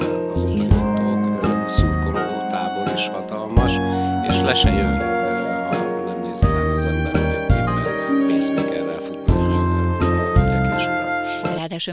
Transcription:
Already playing: F1 F2 F3 D#4 A#4 D#5
0.00 F3 D#4 A#4 C5, cross-stick, closed hi-hat
0.35 F2, closed hi-hat
0.54 G#2
0.70 G#1 G#2 F#3 G#3 C4 D#4 F#4 G#4 A#4 C5, kick, closed hi-hat
0.94 D#5
1.07 closed hi-hat
1.17 F#5
1.42 G#2 F#3 D#4 G#4 C5 D#5, cross-stick, closed hi-hat
1.78 D#2 C5, kick, closed hi-hat
2.14 F#3 D#4 G#4 A#4 C5 D#5 F#5, closed hi-hat
2.49 F#5, closed hi-hat
2.85 F#3 D#4 G#4 C5, cross-stick, closed hi-hat
3.21 closed hi-hat
3.57 F#1 F#2 F#3 A#3 C#4 F4 A#4 C#5 G#5, kick, closed hi-hat
3.93 F#5, closed hi-hat
4.28 F#2 F3 F#3 A#4 C#5, cross-stick, closed hi-hat
4.64 C#2 F5, kick, closed hi-hat
5.00 F#3 F4 A#4 C#5, closed hi-hat
5.23 C#5
5.35 closed hi-hat
5.45 D#5
5.71 F#3 F4 G#4 A#4 C#5, cross-stick, closed hi-hat
6.07 closed hi-hat
6.42 D#2 D#3 C#4 D#4 G4 A#4 C#5 D#5 G5, kick, closed hi-hat
6.78 G5, closed hi-hat
7.14 D#2 G3 D#4 A#4 C#5 G5, cross-stick, closed hi-hat
7.49 A#1 F5, kick, closed hi-hat
7.67 G#4 C5 D#5
7.85 G3 D#4 A#4 C#5, closed hi-hat
8.08 C#4
8.21 C#5, closed hi-hat
8.31 D#5
8.57 G3 D#4 A#4 C#5, cross-stick, closed hi-hat
8.93 closed hi-hat
9.28 F1 F2 F3 D#4 A4 C5, kick, closed hi-hat
9.64 closed hi-hat
10.00 F2 F3 D#4 A4 C5 D#5, cross-stick, closed hi-hat
10.36 C2 F5, kick, closed hi-hat
10.71 F3 D#4 F4 A4 C5, closed hi-hat
11.08 closed hi-hat
11.43 F3 D#4 A4 C5, cross-stick, closed hi-hat

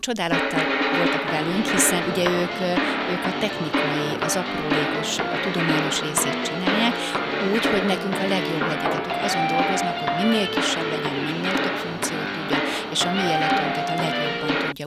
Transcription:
0.32 snare
0.56 snare
0.68 snare
0.80 snare
0.92 snare
1.04 snare
1.27 D1 D2 A2 D3 F4 A4 D5, kick, open hi-hat
1.52 F4 A4 D5, open hi-hat
1.66 snare
1.75 F1 F2 C3 F3 F4 A4 D5, snare, open hi-hat
2.01 D1 D2 A2 F4 A4 D5, open hi-hat
2.25 G#1 G#2 D#3 G#3 F4 A4 D5, kick, open hi-hat
2.49 D1 D2 A2 F4 A4 F5, open hi-hat
2.72 D1 D2 A2 D3 F4 A4 F5, open hi-hat
2.77 snare
2.99 F4 A4 E5, open hi-hat
3.22 G1 G2 D3 G3 F4 A4 F5, kick, open hi-hat
3.48 D1 D2 A2 F4 A4 D5, open hi-hat
3.73 D1 D2 A2 D3 F4 A4 D5, snare, open hi-hat
3.97 D1 D2 A2 F4 A4 D5, open hi-hat
4.21 G1 G2 D3 G3 D4 G4 D5, kick, open hi-hat
4.46 D4 G4 F5, open hi-hat
4.70 G#1 G#2 D#3 G#3 F4 A4 D5, snare, open hi-hat
4.94 D1 D2 A2 F4 A4 E5, open hi-hat
5.18 A#1 A#2 F3 A#3 F4 A#4 F5, kick, open hi-hat
5.32 snare
5.44 F4 A#4 F5, open hi-hat
5.57 snare
5.67 C2 C3 G3 C4 F4 A#4 E5, snare, open hi-hat
5.92 A#1 A#2 F3 F4 A#4 F5, open hi-hat
6.16 E2 E3 B3 E4 F4 A#4 E5, kick, open hi-hat
6.41 A#1 A#2 F3 F4 A#4 E5, open hi-hat
6.66 A#1 A#2 F3 A#3 F4 A#4 C5, snare, open hi-hat
6.91 F4 A#4 C5, open hi-hat
7.14 D2 D3 A3 D4 F4 A#4 F5, kick, open hi-hat
7.29 snare
7.39 A#1 A#2 F3 F4 A#4 E5, open hi-hat
7.53 snare
7.63 A#1 A#2 F3 A#3 F4 A#4 F5, snare, open hi-hat
7.88 A#1 A#2 F3 F4 A#4 E5, open hi-hat
8.12 D2 D3 A3 D4 A4 D5, kick, open hi-hat
8.37 D4 A4 E5, open hi-hat
8.61 F2 F3 C4 F4 C5, high tom
8.85 C4 F4 G4, mid tom
8.98 kick
9.10 D1 D2 A2 D3 F5, kick, open hi-hat
9.23 G5, snare
9.34 open hi-hat
9.58 F1 F2 C3 F3, snare, open hi-hat
9.78 F5
9.83 D1 D2 A2, open hi-hat
9.97 F5
10.07 G#1 G#2 D#3 G#3, kick, open hi-hat
10.21 D5
10.31 D1 D2 A2 A4, open hi-hat
10.56 D1 D2 A2 D3, snare, open hi-hat
10.80 open hi-hat
11.04 G1 G2 D3 G3, kick, open hi-hat
11.29 D1 D2 A2, open hi-hat
11.42 snare
11.53 D1 D2 A2 D3, snare, open hi-hat
11.78 D1 D2 A2, open hi-hat
12.02 G1 G2 D3 G3, kick, open hi-hat
12.27 open hi-hat
12.51 G#1 G#2 D#3 G#3, snare, open hi-hat
12.76 D1 D2 A2, open hi-hat
13.01 A#1 A#2 F3 A#3 F5, kick, open hi-hat
13.14 G5, snare
13.26 open hi-hat
13.39 snare
13.49 C2 C3 G3 C4, snare, open hi-hat
13.65 F5
13.74 A#1 A#2 F3, open hi-hat
13.89 F5
13.98 E2 E3 B3 E4, kick, open hi-hat
14.13 D5
14.23 A#1 A#2 F3 A#4, open hi-hat
14.48 A#1 A#2 F3 A#3, snare, open hi-hat

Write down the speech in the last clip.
csodálattal voltak velünk, hiszen ugye ők, ők a technikai, az aprólékos, a tudományos részét csinálják, úgy, hogy nekünk a legjobb legyen. Tehát ők azon dolgoznak, hogy minél kisebb legyen, minél több funkciót tudjon, és a mi életünket a legjobban tudja